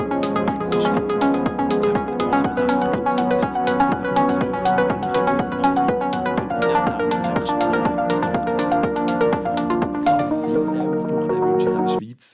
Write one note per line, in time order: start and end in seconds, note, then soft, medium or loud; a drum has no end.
0.00 2.40 F3 medium
0.00 2.40 G#3 medium
0.00 0.46 C#4 medium
0.11 0.20 D#1 medium
0.11 0.19 C#4 loud
0.23 0.33 D#1 medium
0.23 0.28 G#4 medium
0.23 open hi-hat loud
0.36 0.45 D#1 medium
0.36 0.44 G#4 loud
0.36 closed hi-hat soft
0.36 mid tom medium
0.47 0.57 D#1 loud
0.47 6.34 B3 medium
0.47 0.56 C#4 loud
0.47 kick loud
0.47 closed hi-hat soft
0.60 0.69 C#2 medium
0.60 0.65 G#4 medium
0.60 mid tom medium
0.72 0.82 D#1 medium
0.72 0.81 G#4 loud
0.72 open hi-hat loud
0.85 0.94 D#1 medium
0.85 0.93 C#4 loud
0.85 closed hi-hat soft
0.97 1.07 D#1 loud
0.97 1.02 G#4 medium
0.97 kick loud
0.97 closed hi-hat soft
1.09 1.19 D#1 medium
1.09 1.18 G#4 loud
1.09 open hi-hat medium
1.21 1.31 D#1 medium
1.21 1.30 C#4 loud
1.21 open hi-hat loud
1.34 1.43 D#1 medium
1.34 1.39 G#4 medium
1.34 closed hi-hat soft
1.46 1.56 D#1 loud
1.46 1.55 G#4 loud
1.46 kick loud
1.46 closed hi-hat soft
1.59 1.68 D#1 medium
1.59 1.67 C#4 loud
1.59 mid tom loud
1.70 1.80 D#1 medium
1.70 1.76 G#4 medium
1.70 open hi-hat loud
1.83 1.92 D#1 medium
1.83 1.92 G#4 loud
1.83 closed hi-hat soft
1.95 2.05 C#2 loud
1.95 2.04 C#4 loud
1.95 kick loud
1.95 closed hi-hat soft
2.08 2.17 D#1 medium
2.08 2.13 G#4 medium
2.20 2.29 D#1 loud
2.20 2.29 G#4 loud
2.20 mid tom medium
2.20 open hi-hat loud
2.32 2.42 D#1 medium
2.32 2.41 C#4 loud
2.32 closed hi-hat soft
2.44 2.54 D#1 loud
2.44 6.34 F#3 medium
2.44 6.34 C#4 medium
2.44 2.53 F#5 medium
2.44 kick loud
2.44 closed hi-hat soft
2.57 2.66 C#2 medium
2.57 2.65 B4 loud
2.57 mid tom medium
2.69 2.79 D#1 medium
2.69 2.78 C#4 loud
2.69 open hi-hat loud
2.82 2.91 D#1 medium
2.82 2.90 F#5 medium
2.82 closed hi-hat soft
2.93 3.03 D#1 loud
2.93 3.02 B4 medium
2.93 kick loud
2.93 closed hi-hat soft
3.06 3.15 D#1 medium
3.06 3.15 C#4 loud
3.18 3.28 D#1 medium
3.18 3.27 F#5 medium
3.18 open hi-hat loud
3.31 3.40 D#1 medium
3.31 3.39 B4 medium
3.31 closed hi-hat soft
3.42 3.52 D#1 loud
3.42 3.52 C#4 loud
3.42 kick loud
3.42 closed hi-hat soft
3.55 3.65 D#1 medium
3.55 3.64 F#5 medium
3.67 3.77 D#1 medium
3.67 3.76 B4 loud
3.67 mid tom medium
3.67 open hi-hat loud
3.80 3.89 D#1 medium
3.80 3.88 C#4 loud
3.80 closed hi-hat soft
3.92 4.02 D#1 medium
3.92 4.01 F#5 medium
3.92 kick loud
3.92 closed hi-hat soft
4.04 4.14 D#1 medium
4.04 4.13 B4 loud
4.16 4.26 D#1 medium
4.16 4.25 C#4 loud
4.16 open hi-hat loud
4.29 4.38 D#1 medium
4.29 4.37 F#5 medium
4.29 closed hi-hat soft
4.29 mid tom loud
4.41 4.51 D#1 loud
4.41 4.50 B4 loud
4.41 kick loud
4.41 closed hi-hat soft
4.54 4.63 C#2 medium
4.54 4.62 C#4 loud
4.54 mid tom medium
4.65 4.75 D#1 medium
4.65 4.74 F#5 medium
4.65 open hi-hat loud
4.78 4.87 D#1 medium
4.78 4.87 B4 loud
4.78 closed hi-hat soft
4.90 5.00 D#1 loud
4.90 4.99 C#4 medium
4.90 kick loud
4.90 closed hi-hat soft
5.03 5.12 D#1 medium
5.03 5.11 F#5 medium
5.03 open hi-hat medium
5.15 5.25 D#1 loud
5.15 5.24 B4 loud
5.15 open hi-hat loud
5.27 5.37 D#1 medium
5.27 5.36 C#4 medium
5.27 closed hi-hat soft
5.39 5.49 D#1 loud
5.39 5.48 F#5 medium
5.39 kick loud
5.39 closed hi-hat soft
5.52 5.61 D#1 medium
5.52 5.60 B4 loud
5.52 mid tom loud
5.64 5.74 D#1 loud
5.64 5.73 C#4 loud
5.64 open hi-hat loud
5.76 5.86 D#1 medium
5.76 5.85 F#5 medium
5.76 closed hi-hat soft
5.88 5.98 D#1 loud
5.88 5.97 B4 loud
5.88 kick loud
5.88 closed hi-hat soft
6.01 6.10 D#1 medium
6.01 6.10 C#4 loud
6.13 6.23 D#1 medium
6.13 6.22 F#5 medium
6.13 mid tom medium
6.13 open hi-hat loud
6.26 6.35 D#1 medium
6.26 6.34 B4 loud
6.26 closed hi-hat soft
6.38 6.48 D#1 loud
6.38 10.27 F3 medium
6.38 10.27 A#3 medium
6.38 6.47 D4 loud
6.38 10.27 D4 medium
6.38 kick loud
6.38 closed hi-hat soft
6.50 6.60 D#1 medium
6.50 6.59 F5 medium
6.50 mid tom medium
6.62 6.72 D#1 medium
6.62 6.71 A#4 loud
6.62 open hi-hat loud
6.75 6.84 D#1 medium
6.75 6.83 D4 loud
6.75 closed hi-hat soft
6.87 6.97 D#1 loud
6.87 6.96 F5 medium
6.87 kick loud
6.87 closed hi-hat soft
7.00 7.09 D#1 medium
7.00 7.08 A#4 loud
7.11 7.21 D#1 loud
7.11 7.20 D4 loud
7.11 open hi-hat loud
7.24 7.33 D#1 medium
7.24 7.33 F5 medium
7.24 closed hi-hat soft
7.36 7.46 D#1 loud
7.36 7.45 A#4 loud
7.36 kick loud
7.36 closed hi-hat soft
7.49 7.58 D#1 medium
7.49 7.57 D4 loud
7.61 7.71 D#1 medium
7.61 7.70 F5 medium
7.61 mid tom medium
7.61 open hi-hat loud
7.73 7.83 D#1 medium
7.73 7.82 A#4 loud
7.73 closed hi-hat soft
7.85 7.95 D#1 loud
7.85 7.94 D4 loud
7.85 kick loud
7.85 closed hi-hat soft
7.98 8.07 D#1 medium
7.98 8.06 F5 medium
8.10 8.20 D#1 loud
8.10 8.19 A#4 loud
8.10 open hi-hat loud
8.22 8.32 D#1 medium
8.22 8.31 D4 loud
8.22 closed hi-hat soft
8.22 mid tom loud
8.34 8.44 D#1 loud
8.34 8.43 F5 medium
8.34 kick loud
8.34 closed hi-hat soft
8.47 8.56 D#1 medium
8.47 8.55 A#4 loud
8.47 mid tom medium
8.59 8.69 D#1 medium
8.59 8.68 D4 loud
8.59 open hi-hat loud
8.72 8.81 D#1 medium
8.72 8.80 F5 medium
8.72 closed hi-hat soft
8.83 8.93 D#1 loud
8.83 8.92 A#4 loud
8.83 kick loud
8.83 closed hi-hat soft
8.96 9.06 D#1 medium
8.96 9.05 D4 medium
8.96 open hi-hat medium
9.08 9.18 D#1 loud
9.08 9.17 F5 medium
9.08 open hi-hat loud
9.21 9.30 D#1 medium
9.21 9.29 A#4 loud
9.21 closed hi-hat soft
9.33 9.43 D#1 loud
9.33 9.42 D4 loud
9.33 kick loud
9.33 closed hi-hat soft
9.45 9.55 D#1 medium
9.45 9.54 F5 medium
9.45 mid tom medium
9.57 9.67 D#1 medium
9.57 9.69 D4 medium
9.57 open hi-hat loud
9.70 9.79 D#1 medium
9.70 9.78 F4 medium
9.70 closed hi-hat soft
9.82 9.92 D#1 loud
9.82 9.91 D4 medium
9.82 kick loud
9.82 closed hi-hat soft
9.95 10.04 D#1 medium
9.95 10.03 D4 medium
10.06 10.16 D#1 medium
10.06 10.12 F5 loud
10.06 mid tom medium
10.06 open hi-hat loud
10.06 high tom medium
10.19 10.28 D#1 medium
10.19 10.28 D5 medium
10.19 closed hi-hat soft
10.19 mid tom medium
10.31 11.99 D#2 medium
10.31 11.99 D#3 medium
10.31 11.99 F#3 medium
10.31 11.99 A#3 medium
10.31 11.20 D#4 loud
10.31 10.40 D#4 medium
10.31 11.99 A#4 medium
10.44 10.52 F#5 medium
10.56 10.65 A#4 loud
10.68 10.77 D#4 loud
10.80 10.89 F#5 medium
10.93 11.01 A#4 medium
11.05 11.14 D#4 medium
11.18 11.26 F#5 medium
11.29 11.99 F#4 loud
11.29 11.38 A#4 loud
11.42 11.51 D#4 loud
11.54 11.63 F#5 medium
11.67 11.75 A#4 loud
11.78 11.88 D#4 loud
11.91 11.99 F#5 medium